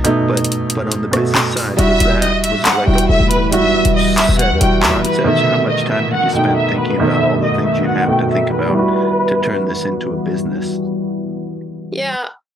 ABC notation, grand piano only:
X:1
M:4/4
L:1/8
Q:1/4=138
K:Em
V:1 name="Grand piano"
[B,,A,^D]4 z [B,,A,F]3 | [G,EF]4 z [G,EF]3 | [G,EF]4 z [G,EF]3 | [B,,^D,A,]4 z [B,,A,^D]3 |
[B,,^D,A,]4 z [B,,A,F]3 | [G,EF]8- | [G,EF]8 |]